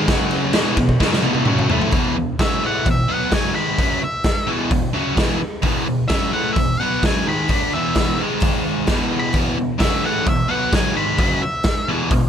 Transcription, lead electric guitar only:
2.41 2.63 E5 medium
2.66 2.87 F#5 medium
2.91 3.14 E5 medium
3.14 3.34 F#5 medium
3.34 3.55 G#5 medium
3.55 4.00 B5 loud
4.04 4.48 E5 medium
6.08 6.32 E5 loud
6.33 6.53 F#5 medium
6.53 6.80 E5 medium
6.80 7.02 F#5 loud
7.06 7.27 G#5 loud
7.29 7.72 B5 loud
7.73 8.18 E5 loud
9.20 9.34 B5 loud
9.80 10.03 E5 loud
10.06 10.27 F#5 medium
10.29 10.51 E5 medium
10.51 10.73 F#5 medium
10.75 10.96 G#5 medium
10.97 11.41 B5 medium
11.42 11.87 E5 medium

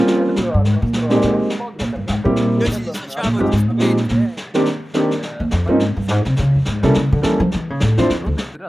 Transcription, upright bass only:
0.38 0.53 A#2 medium
0.54 0.66 G2 medium
0.66 0.82 G#2 medium
0.82 1.19 A#2 medium
1.24 1.39 A#2 medium
1.81 1.95 A#2 medium
1.96 2.07 G2 medium
2.09 2.25 G#2 medium
2.25 2.62 A#2 medium
2.67 2.83 A#2 medium
3.25 3.40 A#2 medium
3.40 3.51 G2 medium
3.53 3.69 G#2 medium
3.69 4.09 A#2 medium
4.11 4.20 A#2 medium
5.40 5.51 D#2 medium
5.53 5.67 F2 medium
5.67 5.81 G2 medium
5.81 5.96 G#2 medium
5.97 6.10 G2 medium
6.10 6.25 G#2 medium
6.26 6.37 C3 medium
6.39 6.55 C#3 medium
6.55 6.66 F2 soft
6.68 6.83 G#2 medium
6.83 6.94 C3 medium
6.96 7.12 C#3 medium
7.12 7.23 D3 medium
7.24 7.39 E3 medium
7.40 7.51 F3 loud
7.54 7.70 E3 medium
7.70 7.81 C#3 loud
7.82 7.98 A2 medium
7.98 8.09 E2 medium
8.10 8.26 F2 medium
8.26 8.33 D2 medium

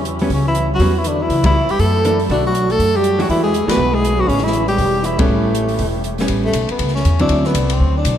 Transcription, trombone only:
0.32 0.45 C#3 medium
0.47 0.69 E3 medium
0.73 0.97 F#3 medium
0.95 1.07 E3 medium
1.06 1.24 D3 medium
1.23 1.45 E3 medium
1.45 1.73 E3 medium
1.72 1.81 G3 medium
1.79 2.19 A3 medium
2.31 2.44 D3 medium
2.46 2.73 F#3 medium
2.72 2.97 A3 medium
2.96 3.21 G3 medium
3.20 3.29 F#3 medium
3.30 3.43 E3 medium
3.45 3.69 G#3 medium
3.68 3.94 B3 medium
3.93 4.19 G#3 medium
4.17 4.29 F#3 medium
4.28 4.44 C#3 medium
4.42 4.66 E3 medium
4.66 5.01 G3 medium
5.00 5.04 D#3 soft
5.00 5.20 E3 medium
5.19 6.05 A2 medium

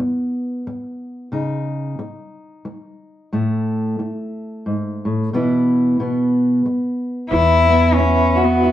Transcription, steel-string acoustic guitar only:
0.00 1.29 B3 soft
0.67 muted steel-string acoustic guitar stroke soft
1.32 1.98 C#3 medium
1.32 3.29 D#4 soft
1.99 muted steel-string acoustic guitar stroke soft
2.65 muted steel-string acoustic guitar stroke soft
3.33 3.99 A2 medium
3.33 5.29 A3 soft
3.99 muted steel-string acoustic guitar stroke soft
4.66 5.04 G#2 soft
5.05 5.32 A2 soft
5.33 5.96 B2 medium
5.33 5.96 E3 soft
5.33 5.96 B3 soft
5.33 6.00 E4 soft
6.00 6.65 B2 medium
6.00 7.28 B3 soft
6.66 muted steel-string acoustic guitar stroke soft
7.31 8.72 E2 medium
7.31 7.68 B3 soft
7.70 7.97 B3 soft
7.99 8.72 B3 soft
8.37 8.63 F#4 medium
8.64 8.72 F#4 medium

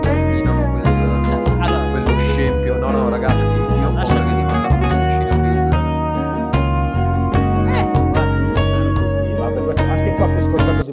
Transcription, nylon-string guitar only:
0.04 0.44 F#3 medium
0.04 0.44 C#4 medium
0.04 0.45 D#4 medium
0.04 0.46 A#4 medium
0.45 0.85 F#3 medium
0.45 0.85 C#4 medium
0.45 0.86 D#4 medium
0.45 0.86 A#4 medium
0.85 1.05 C#3 medium
0.85 1.06 G#3 medium
0.85 1.06 B3 medium
0.85 1.06 F4 medium
0.85 1.05 G#4 medium
1.06 1.26 B3 soft
1.06 1.27 F4 medium
1.06 1.26 G#4 medium
1.25 1.46 G#3 medium
1.25 1.46 B3 medium
1.25 1.46 F4 medium
1.25 1.45 G#4 medium
1.46 1.67 B3 soft
1.46 1.67 F4 soft
1.46 1.66 G#4 medium
1.66 2.07 C#3 medium
1.66 2.05 G#3 medium
1.66 2.07 B3 medium
1.66 2.08 F4 medium
1.66 2.08 G#4 medium
2.06 2.27 G#3 medium
2.06 2.28 B3 medium
2.06 2.28 F4 medium
2.10 2.27 G#4 medium
2.29 2.88 B3 soft
2.29 2.89 F4 medium
2.29 2.89 G#4 medium
2.88 3.08 G#3 medium
2.88 3.09 B3 medium
2.88 3.09 F4 medium
2.88 3.07 G#4 medium
3.08 3.27 B3 soft
3.08 3.27 F4 medium
3.08 3.28 G#4 medium
3.27 3.68 C#3 medium
3.27 3.67 G#3 medium
3.27 3.67 B3 medium
3.27 3.69 F4 medium
3.27 3.69 G#4 medium
3.68 3.89 G#3 medium
3.68 3.89 B3 medium
3.68 3.88 F4 medium
3.68 3.87 G#4 medium
3.88 4.10 B3 soft
3.88 4.10 F4 soft
3.88 4.09 G#4 soft
4.09 4.30 D#3 medium
4.09 4.30 A#3 medium
4.09 4.30 C#4 medium
4.09 4.27 F#4 medium
4.29 4.51 C#4 soft
4.29 4.49 F#4 medium
4.33 4.51 A#3 soft
4.50 4.71 D#3 medium
4.50 4.71 A#3 medium
4.50 4.71 C#4 medium
4.50 4.69 F#4 medium
4.70 4.92 A#3 soft
4.70 4.91 C#4 medium
4.70 4.91 F#4 medium
4.91 5.30 D#3 medium
4.91 5.32 A#3 medium
4.91 5.33 C#4 medium
4.91 5.33 F#4 medium
5.32 5.52 D#3 medium
5.32 5.53 A#3 medium
5.32 5.53 C#4 medium
5.32 5.51 F#4 medium
5.52 6.13 A#3 medium
5.52 6.13 C#4 medium
5.52 6.13 F#4 medium
6.14 6.33 D#3 medium
6.14 6.34 A#3 medium
6.14 6.33 C#4 medium
6.14 6.31 F#4 medium
6.33 6.53 A#3 soft
6.33 6.54 C#4 medium
6.33 6.53 F#4 medium
6.53 6.92 D#3 medium
6.53 6.93 A#3 medium
6.53 6.94 C#4 medium
6.93 7.14 D#3 medium
6.93 7.14 A#3 medium
6.93 7.14 C#4 medium
6.93 7.12 F#4 medium
7.14 7.35 A#3 soft
7.14 7.35 C#4 soft
7.14 7.34 F#4 soft
7.35 7.55 F#3 medium
7.35 7.55 C#4 medium
7.35 7.55 D#4 medium
7.35 7.53 A#4 medium
7.54 7.73 C#4 soft
7.54 7.74 D#4 medium
7.54 7.75 A#4 medium
7.73 7.94 F#3 medium
7.73 7.95 C#4 medium
7.73 7.94 D#4 medium
7.73 7.92 A#4 medium
7.94 8.13 C#4 medium
7.94 8.14 D#4 soft
7.94 8.14 A#4 medium
8.14 8.53 F#3 medium
8.14 8.53 C#4 medium
8.14 8.55 D#4 loud
8.14 8.56 A#4 medium
8.54 8.75 F#3 medium
8.54 8.75 C#4 medium
8.54 8.73 D#4 medium
8.54 8.72 A#4 medium
8.73 9.35 C#4 soft
8.73 9.36 D#4 medium
8.73 9.36 A#4 medium
9.35 9.56 F#3 soft
9.35 9.57 C#4 medium
9.35 9.57 D#4 medium
9.35 9.55 A#4 medium
9.56 9.77 C#4 soft
9.56 9.77 D#4 medium
9.56 9.77 A#4 medium
9.77 10.16 F#3 medium
9.77 10.17 C#4 medium
9.77 10.18 D#4 medium
9.77 10.18 A#4 medium
10.17 10.38 F#3 medium
10.17 10.38 C#4 medium
10.17 10.38 D#4 medium
10.17 10.37 A#4 medium
10.38 10.57 C#4 soft
10.38 10.58 D#4 soft
10.38 10.58 A#4 medium
10.58 10.78 F#3 medium
10.58 10.79 C#4 medium
10.58 10.79 D#4 medium
10.58 10.78 A#4 medium
10.79 10.82 A#4 medium

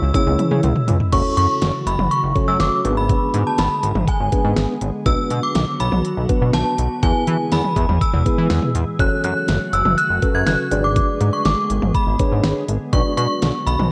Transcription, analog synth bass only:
0.02 0.12 C#2 loud
0.27 0.36 C#2 loud
0.51 0.61 C#3 loud
0.64 0.73 C#2 loud
0.88 0.98 C#2 loud
1.13 1.22 F#1 loud
1.37 1.47 F#2 medium
1.62 1.72 F#1 loud
1.87 1.96 F#1 loud
1.99 2.08 F#1 medium
2.23 2.33 F#1 medium
2.48 2.58 F#2 medium
2.60 2.70 F#1 loud
2.85 3.14 G#1 loud
3.34 3.44 G#2 loud
3.59 3.68 G#1 loud
3.83 3.93 G#1 loud
3.95 4.05 G#1 loud
4.20 4.30 G#1 medium
4.45 4.54 G#2 loud
4.57 4.67 G#1 loud
4.82 4.91 G#1 loud
5.06 5.16 B1 loud
5.31 5.40 B2 loud
5.55 5.65 B1 medium
5.80 5.90 B1 loud
5.92 6.02 B1 medium
6.17 6.27 B1 loud
6.41 6.51 B2 medium
6.54 6.63 B1 loud
6.78 6.88 B1 loud
7.03 7.13 E2 loud
7.27 7.37 E3 loud
7.52 7.62 E2 loud
7.76 7.86 E2 loud
7.89 7.99 E2 loud
8.13 8.23 E2 loud
8.38 8.48 E3 medium
8.50 8.60 E2 loud
8.75 8.85 E2 loud
8.99 9.09 F#1 loud
9.24 9.34 F#2 loud
9.49 9.58 F#1 loud
9.73 9.83 F#1 loud
9.85 9.95 F#1 loud
10.10 10.20 F#1 medium
10.35 10.44 F#2 medium
10.47 10.57 F#1 loud
10.72 11.01 G#1 loud
11.21 11.31 G#2 loud
11.45 11.55 G#1 loud
11.70 11.80 G#1 loud
11.82 11.92 G#1 loud
12.07 12.17 G#1 medium
12.32 12.41 G#2 loud
12.44 12.54 G#1 loud
12.68 12.78 G#1 loud
12.93 13.03 B1 loud
13.18 13.27 B2 loud
13.42 13.52 B1 loud
13.67 13.77 B1 loud
13.79 13.89 B1 medium

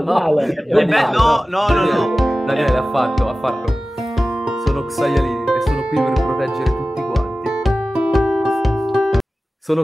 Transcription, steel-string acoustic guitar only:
1.69 2.15 D2 medium
1.69 2.50 F4 medium
1.99 3.65 A3 medium
2.18 2.64 D2 medium
2.18 2.97 C4 medium
2.50 3.48 F4 medium
2.68 3.14 D2 medium
2.98 3.65 C4 medium
3.17 3.63 D2 medium
3.48 3.68 F4 medium
3.68 4.13 G2 medium
3.68 4.46 A#4 medium
3.98 5.64 A#3 medium
4.17 4.63 G2 medium
4.17 4.97 F4 medium
4.47 5.47 A#4 medium
4.66 5.12 G2 medium
4.98 5.65 F4 medium
5.17 5.62 G2 medium
5.47 5.64 C5 medium
5.66 6.12 D2 medium
5.66 6.47 A4 medium
5.96 7.63 C4 medium
6.18 6.63 D2 medium
6.18 6.96 F4 medium
6.48 7.45 A4 medium
6.66 7.12 D2 medium
6.97 7.63 F4 medium
7.15 7.61 D2 medium
7.46 7.66 A4 medium
7.65 8.11 A2 medium
7.65 8.13 G4 medium
7.95 9.20 E4 medium
8.13 8.60 A2 medium
8.13 8.44 G4 medium
8.45 8.93 G4 soft
8.65 9.10 A2 medium
8.94 9.20 G4 medium
9.13 9.20 A#2 medium

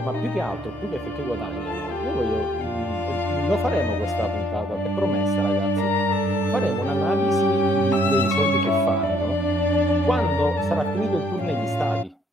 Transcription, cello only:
0.00 0.47 A#2 soft
0.52 1.93 D2 medium
1.92 2.63 D#2 medium
2.62 4.73 F2 medium
4.73 6.81 G2 medium
6.84 9.01 G2 medium
9.06 10.59 F2 medium
10.58 11.41 G2 medium
11.40 12.04 A2 medium

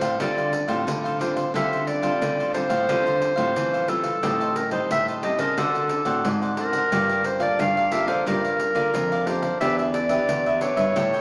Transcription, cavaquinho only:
0.01 0.19 A4 soft
0.01 0.18 C5 medium
0.01 0.18 F5 medium
0.20 0.36 D4 medium
0.20 0.36 A4 medium
0.20 0.36 C5 medium
0.20 0.36 F5 medium
0.38 0.51 A4 soft
0.38 0.51 C5 soft
0.38 0.52 F5 soft
0.52 muted cavaquinho stroke soft
0.68 1.02 A4 medium
0.68 1.02 C5 medium
0.68 1.02 F5 medium
1.04 1.18 A4 soft
1.04 1.19 C5 medium
1.04 1.20 F5 medium
1.19 1.36 D4 soft
1.19 1.36 A4 soft
1.19 1.35 C5 soft
1.19 1.34 F5 soft
1.35 1.53 A4 soft
1.35 1.53 C5 soft
1.35 1.52 F5 soft
1.54 1.70 D4 medium
1.54 1.70 A4 medium
1.54 1.71 C5 medium
1.54 1.70 F5 medium
1.72 1.86 A4 soft
1.72 1.86 C5 soft
1.72 1.87 F5 soft
1.87 muted cavaquinho stroke soft
2.02 2.37 A4 medium
2.02 2.36 C5 medium
2.02 2.36 F5 medium
2.39 2.53 A4 soft
2.39 2.53 C5 soft
2.39 2.53 F5 soft
2.53 2.70 D4 soft
2.53 2.69 A4 medium
2.53 2.69 C5 soft
2.53 2.68 F5 soft
2.69 2.87 A4 soft
2.69 2.87 C5 medium
2.69 2.86 F5 medium
2.88 3.04 D4 medium
2.88 3.04 A4 medium
2.88 3.05 C5 medium
2.88 3.04 F5 medium
3.05 3.20 A4 soft
3.05 3.20 C5 soft
3.05 3.20 F5 soft
3.21 muted cavaquinho stroke soft
3.36 3.71 A4 medium
3.36 3.70 C5 medium
3.36 3.70 F5 medium
3.73 3.88 A4 soft
3.73 3.88 C5 soft
3.73 3.88 F5 medium
3.88 4.04 D4 soft
3.88 4.04 A4 soft
3.88 4.03 C5 soft
3.88 4.02 F5 soft
4.03 4.21 A4 soft
4.03 4.21 C5 soft
4.03 4.21 F5 soft
4.22 4.39 G4 medium
4.22 4.39 C5 medium
4.22 4.39 D#5 medium
4.22 4.39 A5 medium
4.40 4.55 C5 soft
4.40 4.55 D#5 soft
4.40 4.55 A5 soft
4.55 muted cavaquinho stroke soft
4.71 5.06 C5 soft
4.71 5.05 D#5 medium
4.71 5.05 A5 medium
5.08 5.22 C5 soft
5.08 5.23 D#5 soft
5.08 5.23 A5 medium
5.23 5.39 G4 soft
5.23 5.39 C5 soft
5.23 5.38 D#5 medium
5.23 5.37 A5 medium
5.38 5.56 C5 soft
5.38 5.56 D#5 medium
5.38 5.55 A5 medium
5.57 5.73 D4 medium
5.57 5.73 C5 medium
5.57 5.74 D5 medium
5.57 5.73 F#5 medium
5.74 5.89 C5 soft
5.74 5.89 D5 soft
5.74 5.89 F#5 soft
5.90 muted cavaquinho stroke soft
6.05 6.40 C5 medium
6.05 6.39 D5 medium
6.05 6.39 F#5 medium
6.42 6.56 C5 soft
6.42 6.57 D5 medium
6.42 6.57 F#5 medium
6.57 6.73 D4 soft
6.57 6.73 C5 soft
6.57 6.72 D5 soft
6.57 6.71 F#5 soft
6.72 6.90 C5 soft
6.72 6.90 D5 soft
6.72 6.89 F#5 medium
6.92 7.08 G4 medium
6.92 7.08 A#4 medium
6.92 7.08 D5 medium
6.92 7.08 F5 medium
7.09 7.24 A#4 soft
7.09 7.24 D5 soft
7.09 7.24 F5 soft
7.25 muted cavaquinho stroke soft
7.40 7.74 A#4 medium
7.40 7.74 D5 medium
7.40 7.74 F5 medium
7.77 7.91 A#4 soft
7.77 7.92 D5 soft
7.77 7.92 F5 soft
7.92 8.08 G4 soft
7.92 8.08 A#4 medium
7.92 8.07 D5 soft
7.92 8.06 F5 soft
8.07 8.25 A#4 soft
8.07 8.24 D5 medium
8.07 8.24 F5 medium
8.26 8.42 G4 medium
8.26 8.42 A#4 medium
8.26 8.43 D5 medium
8.26 8.43 F5 medium
8.44 8.58 A#4 soft
8.44 8.59 D5 soft
8.44 8.59 F5 soft
8.59 muted cavaquinho stroke soft
8.75 9.09 A#4 medium
8.75 9.09 D5 medium
8.75 9.08 F5 medium
9.12 9.26 A#4 soft
9.12 9.27 D5 medium
9.12 9.27 F5 medium
9.27 9.43 G4 soft
9.27 9.42 A#4 soft
9.27 9.42 D5 soft
9.27 9.41 F5 soft
9.42 9.59 A#4 soft
9.42 9.59 D5 soft
9.42 9.59 F5 soft
9.61 9.77 D4 medium
9.61 9.77 G4 medium
9.61 9.77 B4 medium
9.61 9.78 E5 medium
9.79 9.93 G4 soft
9.79 9.93 B4 soft
9.79 9.93 E5 soft
9.94 muted cavaquinho stroke soft
10.10 10.44 G4 soft
10.10 10.43 B4 medium
10.10 10.43 E5 medium
10.46 10.60 G4 soft
10.46 10.61 B4 soft
10.46 10.61 E5 medium
10.61 10.77 D4 soft
10.61 10.77 G4 medium
10.61 10.76 B4 medium
10.61 10.75 E5 medium
10.76 10.94 G4 soft
10.76 10.93 B4 medium
10.76 10.93 E5 medium
10.96 11.11 E4 medium
10.96 11.12 A4 medium
10.96 11.12 C#5 medium
10.96 11.12 G5 medium
11.14 11.21 A4 soft
11.14 11.21 C#5 soft
11.14 11.21 G5 medium

